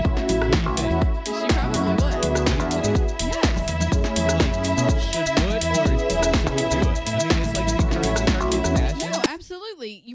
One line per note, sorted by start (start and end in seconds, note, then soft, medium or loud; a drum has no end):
0.00 1.97 E4 medium
0.00 1.97 E5 medium
0.04 0.15 B1 medium
0.04 0.87 A3 medium
0.04 0.87 C#4 medium
0.04 0.87 E4 medium
0.04 0.87 F#4 medium
0.04 kick loud
0.04 maracas soft
0.17 snare soft
0.17 maracas soft
0.29 0.66 A1 medium
0.29 open hi-hat loud
0.29 high conga medium
0.29 maracas medium
0.42 cross-stick medium
0.42 maracas soft
0.53 kick loud
0.53 snare loud
0.66 0.85 B1 medium
0.66 maracas soft
0.77 open hi-hat loud
0.77 maracas medium
0.90 0.99 E2 medium
0.90 1.10 A3 medium
0.90 1.10 C#4 medium
0.90 1.10 E4 medium
0.90 1.10 F#4 medium
0.90 maracas soft
1.02 kick loud
1.02 maracas soft
1.14 maracas soft
1.26 1.47 A3 medium
1.26 1.47 C#4 medium
1.26 1.47 E4 medium
1.26 1.48 G#4 medium
1.26 open hi-hat loud
1.26 maracas medium
1.39 maracas soft
1.49 1.59 A3 medium
1.49 1.60 C#4 medium
1.49 1.60 E4 medium
1.49 1.60 F#4 loud
1.49 kick loud
1.49 snare loud
1.49 open hi-hat medium
1.62 1.76 B2 medium
1.62 1.96 A3 medium
1.62 1.96 C#4 medium
1.62 1.96 E4 medium
1.62 1.96 F#4 medium
1.62 high conga medium
1.62 maracas soft
1.74 1.94 F#2 medium
1.74 open hi-hat loud
1.74 maracas medium
1.87 high conga medium
1.87 maracas soft
1.97 2.09 E2 loud
1.97 2.80 B3 medium
1.97 2.80 D4 medium
1.97 9.26 E4 medium
1.97 2.81 F#4 medium
1.97 2.81 G#4 medium
1.97 9.26 E5 medium
1.97 kick loud
1.97 maracas soft
1.97 shaker medium
2.11 maracas soft
2.11 shaker soft
2.22 2.59 D2 medium
2.22 open hi-hat loud
2.22 high conga medium
2.22 maracas medium
2.35 cross-stick medium
2.35 shaker medium
2.35 maracas soft
2.46 kick loud
2.46 snare loud
2.46 shaker medium
2.59 2.79 E2 medium
2.59 maracas soft
2.59 shaker soft
2.71 open hi-hat loud
2.71 maracas medium
2.83 2.93 G#2 medium
2.83 3.03 B3 medium
2.83 3.03 D4 medium
2.83 3.03 F#4 medium
2.83 3.04 G#4 medium
2.83 shaker medium
2.83 maracas soft
2.95 kick loud
2.95 maracas medium
2.95 shaker medium
3.08 maracas soft
3.08 shaker soft
3.19 3.30 E1 medium
3.19 open hi-hat loud
3.19 maracas medium
3.32 shaker medium
3.32 maracas soft
3.43 kick loud
3.43 snare loud
3.43 maracas soft
3.43 shaker medium
3.56 3.66 E1 medium
3.56 high conga medium
3.56 low conga medium
3.56 maracas soft
3.56 shaker soft
3.67 3.87 E2 medium
3.67 open hi-hat loud
3.67 low conga medium
3.67 maracas medium
3.80 high conga medium
3.80 maracas soft
3.80 shaker medium
3.91 4.02 F#2 medium
3.91 4.74 A3 medium
3.91 4.74 C#4 medium
3.91 4.74 E4 medium
3.91 4.75 G#4 medium
3.91 kick loud
3.91 maracas soft
3.91 shaker medium
4.04 snare soft
4.04 maracas soft
4.04 shaker soft
4.16 4.53 E2 medium
4.16 open hi-hat loud
4.16 high conga medium
4.16 maracas medium
4.29 cross-stick medium
4.29 maracas soft
4.29 shaker medium
4.40 kick loud
4.40 snare loud
4.40 shaker medium
4.53 4.72 F#2 loud
4.53 maracas soft
4.53 shaker soft
4.64 open hi-hat loud
4.64 maracas medium
4.76 4.87 B2 medium
4.76 4.97 A3 medium
4.76 4.97 C#4 medium
4.76 4.97 E4 medium
4.76 4.97 G#4 medium
4.76 maracas soft
4.76 shaker medium
4.88 kick loud
4.88 maracas medium
4.88 shaker medium
5.01 5.11 F#1 medium
5.01 maracas soft
5.01 shaker soft
5.13 open hi-hat loud
5.13 maracas medium
5.25 muted fingered electric bass stroke soft
5.25 maracas soft
5.25 shaker medium
5.37 5.47 F#1 medium
5.37 kick loud
5.37 snare loud
5.37 open hi-hat medium
5.37 maracas medium
5.37 shaker medium
5.49 high conga medium
5.49 maracas soft
5.49 shaker soft
5.61 5.71 E2 medium
5.61 open hi-hat loud
5.61 maracas medium
5.73 high conga medium
5.73 maracas soft
5.73 shaker medium
5.85 5.96 A1 medium
5.85 6.67 B3 medium
5.85 6.67 C#4 medium
5.85 6.68 E4 medium
5.85 6.68 G#4 medium
5.85 kick loud
5.85 maracas soft
5.85 shaker medium
5.98 maracas soft
5.98 shaker soft
6.09 6.46 E1 medium
6.09 open hi-hat loud
6.09 high conga medium
6.09 maracas loud
6.22 cross-stick medium
6.22 maracas soft
6.22 shaker medium
6.34 kick loud
6.34 snare loud
6.34 maracas soft
6.34 shaker medium
6.46 6.66 A1 loud
6.46 maracas soft
6.46 shaker soft
6.58 open hi-hat medium
6.58 maracas loud
6.70 6.80 C#2 medium
6.70 6.90 B3 medium
6.70 6.90 C#4 medium
6.70 6.90 E4 medium
6.70 6.91 G#4 medium
6.70 maracas soft
6.70 shaker medium
6.82 kick loud
6.82 maracas medium
6.82 shaker medium
6.95 maracas soft
6.95 shaker soft
7.06 7.17 A2 medium
7.06 open hi-hat loud
7.06 maracas medium
7.20 shaker medium
7.20 maracas soft
7.30 kick loud
7.30 snare loud
7.30 shaker medium
7.30 maracas medium
7.43 7.53 A2 medium
7.43 high conga medium
7.43 low conga medium
7.43 maracas soft
7.43 shaker soft
7.55 7.75 A1 loud
7.55 open hi-hat loud
7.55 low conga medium
7.55 maracas medium
7.67 high conga medium
7.67 maracas soft
7.67 shaker medium
7.79 7.89 B1 loud
7.79 8.61 A3 medium
7.79 8.61 C#4 medium
7.79 8.61 E4 medium
7.79 8.62 F#4 medium
7.79 kick loud
7.79 maracas medium
7.79 shaker medium
7.91 snare soft
7.91 low conga medium
7.91 maracas soft
7.91 shaker soft
8.03 8.40 A1 medium
8.03 open hi-hat loud
8.03 high conga medium
8.03 maracas loud
8.15 cross-stick medium
8.15 maracas soft
8.15 shaker medium
8.27 kick loud
8.27 snare loud
8.27 maracas medium
8.27 shaker medium
8.40 8.59 B1 loud
8.40 maracas soft
8.40 shaker soft
8.52 open hi-hat loud
8.52 maracas medium
8.63 8.74 E2 medium
8.63 8.84 A3 medium
8.63 8.84 C#4 medium
8.63 8.84 E4 medium
8.63 8.84 F#4 medium
8.63 cross-stick medium
8.63 maracas soft
8.63 shaker medium
8.76 kick loud
8.76 maracas soft
8.76 shaker medium
8.88 maracas soft
8.88 shaker soft
9.00 open hi-hat loud
9.00 maracas loud
9.13 shaker medium
9.13 maracas soft